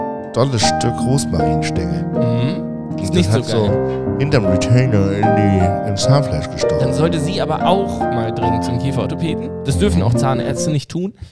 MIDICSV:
0, 0, Header, 1, 2, 480
1, 0, Start_track
1, 0, Key_signature, -2, "major"
1, 0, Tempo, 772201
1, 375, Time_signature, 4, 2, 24, 8
1, 2771, Tempo, 789474
1, 4691, Tempo, 809717
1, 5171, Tempo, 849858
1, 6474, End_track
2, 0, Start_track
2, 0, Title_t, "Felt piano"
2, 0, Program_c, 0, 0
2, 0, Control_c, 0, 64, 127
2, 0, Note_on_c, 0, 43, 48
2, 0, Note_on_c, 0, 57, 48
2, 0, Note_on_c, 0, 62, 42
2, 0, Note_on_c, 0, 67, 47
2, 0, Note_on_c, 0, 74, 59
2, 0, Note_on_c, 0, 77, 64
2, 0, Note_on_c, 0, 79, 76
2, 0, Note_on_c, 0, 81, 81
2, 109, Note_off_c, 0, 62, 0
2, 346, Note_off_c, 0, 67, 0
2, 353, Note_off_c, 0, 43, 0
2, 359, Note_off_c, 0, 57, 0
2, 360, Note_off_c, 0, 74, 0
2, 380, Note_on_c, 0, 39, 54
2, 383, Control_c, 0, 64, 0
2, 383, Note_on_c, 0, 75, 64
2, 387, Note_off_c, 0, 79, 0
2, 388, Note_off_c, 0, 77, 0
2, 393, Note_on_c, 0, 79, 82
2, 400, Note_off_c, 0, 81, 0
2, 476, Control_c, 0, 64, 127
2, 618, Note_on_c, 0, 46, 42
2, 836, Note_off_c, 0, 75, 0
2, 841, Note_off_c, 0, 79, 0
2, 858, Note_on_c, 0, 51, 51
2, 864, Note_on_c, 0, 70, 58
2, 867, Note_on_c, 0, 77, 81
2, 1090, Note_on_c, 0, 53, 52
2, 1311, Note_off_c, 0, 70, 0
2, 1324, Note_on_c, 0, 58, 59
2, 1341, Note_on_c, 0, 75, 65
2, 1343, Note_on_c, 0, 70, 53
2, 1351, Note_off_c, 0, 77, 0
2, 1544, Note_off_c, 0, 46, 0
2, 1784, Note_off_c, 0, 51, 0
2, 1788, Note_off_c, 0, 70, 0
2, 1788, Note_off_c, 0, 75, 0
2, 1804, Note_on_c, 0, 51, 52
2, 2020, Note_off_c, 0, 53, 0
2, 2258, Note_off_c, 0, 58, 0
2, 2264, Note_off_c, 0, 39, 0
2, 2270, Note_off_c, 0, 51, 0
2, 2281, Note_on_c, 0, 36, 63
2, 2285, Note_on_c, 0, 72, 70
2, 2294, Control_c, 0, 64, 0
2, 2296, Note_on_c, 0, 67, 63
2, 2403, Control_c, 0, 64, 127
2, 2527, Note_on_c, 0, 43, 55
2, 2744, Note_off_c, 0, 72, 0
2, 2750, Note_off_c, 0, 67, 0
2, 2759, Note_on_c, 0, 75, 82
2, 2776, Note_on_c, 0, 48, 64
2, 2776, Note_on_c, 0, 72, 61
2, 3014, Note_on_c, 0, 51, 54
2, 3225, Note_off_c, 0, 72, 0
2, 3240, Note_on_c, 0, 79, 93
2, 3245, Note_off_c, 0, 75, 0
2, 3250, Note_on_c, 0, 55, 62
2, 3255, Note_on_c, 0, 75, 66
2, 3460, Note_off_c, 0, 43, 0
2, 3467, Note_on_c, 0, 77, 84
2, 3471, Note_off_c, 0, 75, 0
2, 3483, Note_on_c, 0, 74, 63
2, 3487, Note_off_c, 0, 79, 0
2, 3703, Note_off_c, 0, 48, 0
2, 3708, Note_off_c, 0, 74, 0
2, 3717, Note_on_c, 0, 75, 77
2, 3724, Note_off_c, 0, 77, 0
2, 3726, Note_on_c, 0, 48, 53
2, 3727, Note_on_c, 0, 72, 66
2, 3946, Note_off_c, 0, 51, 0
2, 4060, Note_off_c, 0, 75, 0
2, 4066, Note_off_c, 0, 72, 0
2, 4080, Note_on_c, 0, 74, 84
2, 4092, Note_on_c, 0, 70, 71
2, 4182, Note_off_c, 0, 36, 0
2, 4187, Note_off_c, 0, 55, 0
2, 4196, Note_off_c, 0, 48, 0
2, 4201, Note_on_c, 0, 41, 57
2, 4218, Control_c, 0, 64, 0
2, 4315, Control_c, 0, 64, 127
2, 4448, Note_on_c, 0, 50, 47
2, 4660, Note_off_c, 0, 74, 0
2, 4666, Note_off_c, 0, 70, 0
2, 4683, Note_on_c, 0, 77, 79
2, 4687, Note_on_c, 0, 58, 45
2, 4693, Note_on_c, 0, 74, 65
2, 4905, Note_off_c, 0, 77, 0
2, 4911, Note_off_c, 0, 74, 0
2, 4922, Note_on_c, 0, 79, 73
2, 4924, Note_on_c, 0, 65, 43
2, 4928, Note_on_c, 0, 75, 56
2, 5141, Note_off_c, 0, 41, 0
2, 5147, Note_off_c, 0, 50, 0
2, 5154, Note_off_c, 0, 58, 0
2, 5154, Note_off_c, 0, 75, 0
2, 5161, Note_off_c, 0, 65, 0
2, 5164, Note_on_c, 0, 41, 57
2, 5166, Note_on_c, 0, 77, 55
2, 5169, Note_on_c, 0, 81, 76
2, 5175, Note_off_c, 0, 79, 0
2, 5178, Control_c, 0, 64, 0
2, 5265, Control_c, 0, 64, 127
2, 5410, Note_on_c, 0, 48, 37
2, 5650, Note_on_c, 0, 57, 42
2, 5878, Note_off_c, 0, 77, 0
2, 5880, Note_off_c, 0, 81, 0
2, 5903, Note_on_c, 0, 60, 40
2, 6115, Note_off_c, 0, 41, 0
2, 6118, Note_off_c, 0, 48, 0
2, 6122, Note_off_c, 0, 57, 0
2, 6133, Note_off_c, 0, 60, 0
2, 6138, Note_on_c, 0, 46, 44
2, 6142, Note_on_c, 0, 65, 42
2, 6143, Note_on_c, 0, 74, 61
2, 6148, Control_c, 0, 64, 0
2, 6263, Control_c, 0, 64, 127
2, 6358, Note_off_c, 0, 74, 0
2, 6372, Note_on_c, 0, 53, 33
2, 6379, Note_on_c, 0, 72, 57
2, 6474, Note_off_c, 0, 46, 0
2, 6474, Note_off_c, 0, 53, 0
2, 6474, Note_off_c, 0, 65, 0
2, 6474, Note_off_c, 0, 72, 0
2, 6474, End_track
0, 0, End_of_file